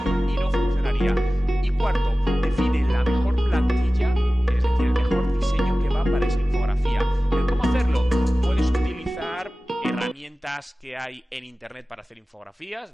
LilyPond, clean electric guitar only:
\new Staff \with { instrumentName = "Clean electric guitar" } { \time 4/4 \key fis \major \tempo 4 = 95 ais'16 r16 cis''16 ais'16 r16 gis'16 r16 fis'16 r16 fis'16 r16 ais'16 ais'16 r16 gis'16 r16 | ais'16 r16 b'16 ais'16 r16 gis'16 r16 fis'16 r16 fis'16 gis'16 r8 ais'16 r16 b'16 | ais'16 r16 cis''16 ais'16 r16 gis'16 r16 fis'16 r16 fis'16 r16 ais'16 ais'16 r16 gis'16 r16 | ais'16 r16 b'16 ais'16 r16 gis'16 r16 fis'16 r16 fis'16 gis'16 r8 ais'16 r16 b'16 | }